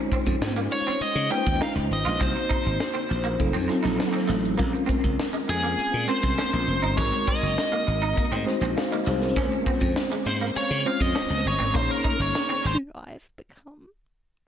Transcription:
Already playing: G#3 C#4 D#4 F4 C5
0.12 C4, kick, closed hi-hat
0.26 F2, kick, closed hi-hat
0.41 G#2, snare
0.56 A#3, closed hi-hat
0.71 C#5, muted clean electric guitar stroke, closed hi-hat
0.87 C4, snare, closed hi-hat
1.00 D#5, muted slap bass stroke, closed hi-hat
1.15 C#3, closed hi-hat
1.30 G#3 C#4 D#4 F4 B4 G5, closed hi-hat
1.38 C5
1.46 D#2, kick, snare, closed hi-hat
1.61 D#4 F5, snare
1.75 C#2, muted clean electric guitar stroke, closed hi-hat
1.90 G#1 D#5, closed hi-hat
2.05 A#1 F4, snare, closed hi-hat
2.20 C2 A#3 C4 D#4 F#4 C5, kick, closed hi-hat
2.36 muted clean electric guitar stroke, closed hi-hat
2.49 D#4, kick, closed hi-hat
2.65 G#1, closed hi-hat
2.80 snare
2.94 C4, closed hi-hat
3.09 A#1, muted clean electric guitar stroke, closed hi-hat
3.24 A#3, closed hi-hat
3.39 F1 F#3 C4 D#4 F4 A4, kick, closed hi-hat
3.53 F2 C4, closed hi-hat
3.68 F#3 C4 D#4 F4 A4, muted clean electric guitar stroke, snare, closed hi-hat
3.83 A#1 D#4, snare, closed hi-hat
3.98 muted clean electric guitar stroke, snare
4.13 C4, closed hi-hat
4.28 A1 A3, closed hi-hat
4.45 closed hi-hat
4.57 A#1 G#3 A#3 C4 C#4 F4 A#4, kick, closed hi-hat
4.73 muted clean electric guitar stroke, closed hi-hat
4.86 C4, kick, closed hi-hat
5.04 C#2, kick, closed hi-hat
5.19 snare
5.33 G#3, closed hi-hat
5.48 F2 G#4, muted clean electric guitar stroke, closed hi-hat
5.63 A#3, closed hi-hat
5.78 muted slap bass stroke, closed hi-hat
5.93 A#2, closed hi-hat
6.07 G#3 C4 C#4 F4 A#4 C5, closed hi-hat
6.23 C2, kick, snare, closed hi-hat
6.38 C#4, snare
6.53 A#1, muted clean electric guitar stroke, closed hi-hat
6.67 F1, closed hi-hat
6.82 G1 D#4, closed hi-hat
6.97 G#1 G#3 C4 D#4 F#4 A#4 C#5, kick, closed hi-hat
7.12 muted clean electric guitar stroke, closed hi-hat
7.27 C4 D#5, kick, closed hi-hat
7.42 F#1, closed hi-hat
7.58 snare
7.72 A#3, closed hi-hat
7.87 G#1, muted clean electric guitar stroke, closed hi-hat
8.02 D#4, closed hi-hat
8.17 kick, closed hi-hat
8.31 G#2 C4, closed hi-hat
8.46 G#3 C4 D#4 F#4 C5, muted clean electric guitar stroke, snare, closed hi-hat
8.61 A#1 C4, closed hi-hat
8.76 F5, muted clean electric guitar stroke, snare
8.92 A#3 C5 D#5, closed hi-hat
9.06 C2 F#3 G#4 C5, closed hi-hat
9.22 F#4 A#4, snare, closed hi-hat
9.36 C#2 G#3 C4 C#4 F4 C5, kick, closed hi-hat
9.52 muted clean electric guitar stroke, closed hi-hat
9.66 C4, kick, closed hi-hat
9.80 F2, kick, closed hi-hat
9.96 snare
10.10 G#3, closed hi-hat
10.26 G#2 C5, muted clean electric guitar stroke, closed hi-hat
10.41 A#3, closed hi-hat
10.55 C#5, muted slap bass stroke, closed hi-hat
10.70 C#3, closed hi-hat
10.85 G#3 C4 C#4 F4 C5 F5, closed hi-hat
11.00 F2 D#5, kick, closed hi-hat
11.15 C#4, snare
11.30 C#2, muted clean electric guitar stroke, closed hi-hat
11.45 G1 C#5, closed hi-hat
11.59 G#1 C4, closed hi-hat
11.73 A#1 A#3 C#4 D#4 G#4 C5 C#5, kick, closed hi-hat
11.89 A#4, muted clean electric guitar stroke, closed hi-hat
12.04 D#4, kick, closed hi-hat
12.19 G1 C#5, closed hi-hat
12.35 snare
12.49 C4, closed hi-hat
12.63 G#1 C5, muted clean electric guitar stroke, closed hi-hat

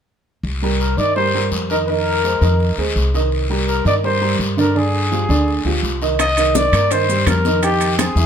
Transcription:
0.43 C2, long guiro
0.62 G3 G4 A#4
0.80 A#4, short guiro
0.97 G2 D#3 D#4 D5 D#5, short guiro
1.16 G3 G4 A#4 C5, long guiro
1.34 G3 G4 A#4
1.51 F2, short guiro
1.70 D#3 D#4 A#4 D#5, short guiro
1.88 D#3 D#4 A#4 D#5, long guiro
2.24 G#3 G#4 C5, short guiro
2.41 F2 D#3 D#4 D#5, short guiro
2.60 long guiro
2.78 D2 G#3 G#4 C5
2.95 C2, short guiro
3.14 D#3 D#4 D#5, short guiro
3.32 long guiro
3.50 G3 G4 A#4
3.68 A#4, short guiro
3.85 G2 D#3 D#4 D5 D#5, short guiro
4.04 G3 G4 A#4 C5, long guiro
4.21 G3 G4 A#4
4.39 G2, short guiro
4.57 D3 D4 A#4 D5, short guiro
4.75 D3 D4 G#4 D5, long guiro
5.11 F3 F4 G4, short guiro
5.29 D2 D3 D4 D5, short guiro
5.48 long guiro
5.65 D2 F3 F4 G4
5.83 C2, short guiro
6.01 D#3 D#4 D#5, short guiro
6.19 D#5, high bongo, high conga, high timbale, long guiro, maracas
6.37 D#3 D#4, high bongo, high conga, high timbale, maracas
6.55 D5, high bongo, high conga, short guiro, maracas
6.73 G2 A#3 A#4, high bongo, high conga, high timbale, short guiro, maracas
6.91 D#3 D#4 C5, high bongo, high conga, high timbale, long guiro, maracas
7.09 G3 G4, high conga, maracas
7.26 F2 A#4, high bongo, low bongo, high conga, high timbale, short guiro, maracas
7.45 D#3 D#4, high bongo, high conga, short guiro, maracas
7.63 D#3 D#4 G4, high bongo, high conga, high timbale, long guiro, maracas
7.81 high conga, high timbale, maracas
7.98 C4 G#4 C5, high bongo, high conga, high timbale, short guiro, maracas
8.16 E2 E4 E5, high bongo, high conga, short guiro, maracas

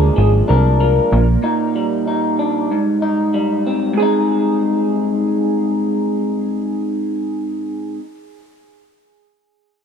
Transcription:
Already playing: D2 A#2 F3 G#3 D4 G#4
0.16 G#1 F3 G#4
0.48 C2 D4 A#4
0.80 F3 A#4
1.12 A#1 A#2
1.43 A#2 D#4
1.75 G3
2.07 D#4
2.39 D4
2.71 G#2
3.02 D#4
3.34 G3
3.67 C4
3.94 G#2
3.98 C4 G#4
4.02 D#4

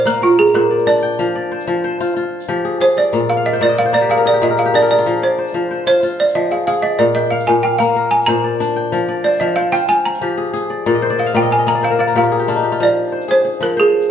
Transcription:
Already playing: A#2 D5 G5
0.05 A#3 A#4 F5, shaker
0.22 F4 A#4, shaker
0.39 G#4
0.46 shaker
0.54 A#2 A#4 C5
0.71 D5
0.79 shaker
0.87 D4 D5, shaker
1.03 G5
1.19 F3, shaker
1.35 D5
1.52 C5
1.60 shaker
1.68 F3
1.84 C5, shaker
2.00 F4 C5, shaker
2.08 shaker
2.16 F4, shaker
2.41 shaker
2.48 F3 G4
2.65 G#4
2.73 shaker
2.81 G#4 C5, shaker
2.97 D5
3.13 A#2, shaker
3.30 F5
3.37 F5
3.45 D5 D#5
3.53 C5, shaker
3.61 A#2 D5
3.69 D#5, shaker
3.77 D5 F5
3.86 C5
3.93 A#3 D5, shaker
4.01 G4
4.09 G#4 F5
4.18 A#4
4.26 G#4 D5
4.33 G4, shaker
4.42 A#2 G#4 D#5
4.50 A#4
4.58 G#4 F5, shaker
4.66 G4
4.74 D4 G#4 D5, shaker
4.82 A#4
4.91 G#4 D5
4.98 F4, shaker
5.06 F3, shaker
5.22 C5 D5
5.38 C5
5.47 shaker
5.54 F3
5.71 C5, shaker
5.87 F4 C5, shaker
6.03 F4, shaker
6.20 D5
6.28 shaker
6.35 F3 D#5
6.51 G#4 F5
6.60 shaker
6.67 G#4 F5, shaker
6.77 shaker
6.82 D5 D#5
6.99 A#2 D5, shaker
7.15 D#5 G5
7.31 F5
7.40 shaker
7.47 A#2 G#5
7.63 F5 G5, shaker
7.79 A#3 F5, shaker
7.96 A#4, shaker
8.11 G#5
8.21 shaker
8.26 A#2 C5 A#5, shaker
8.44 D5
8.53 shaker
8.60 D4, shaker
8.76 G5
8.92 F3, shaker
9.09 D5
9.24 C5 D5
9.33 shaker
9.40 F3 D#5
9.56 C5 F5, shaker
9.72 F4 C5 G5, shaker
9.88 F4 G#5, shaker
10.05 A#5
10.14 shaker
10.22 F3 G4
10.38 G#4
10.46 shaker
10.54 G#4, shaker
10.70 D5
10.86 A#2 D5, shaker
10.94 D#5
11.02 C5, shaker
11.10 D5, shaker
11.18 D#5 F5
11.26 F5, shaker
11.34 A#2 D5 G5
11.42 D#5, shaker
11.51 F5 G#5
11.59 D#5
11.67 A#3 D#5 A#5, shaker
11.75 D5, shaker
11.83 C5 F5
11.90 A#4, shaker
11.99 D5 F5
12.07 A#4, shaker
12.15 A#2 G4 F5
12.23 F4
12.32 G#4
12.40 G4, shaker
12.48 D4 F4, shaker
12.56 D#4
12.63 G4, shaker
12.72 F4
12.80 F3 D5, shaker
13.05 shaker
13.12 C5
13.21 shaker
13.28 G#4 C5
13.45 G#4, shaker
13.53 shaker
13.61 F3 A#4, shaker
13.77 G#4 C5
14.01 shaker

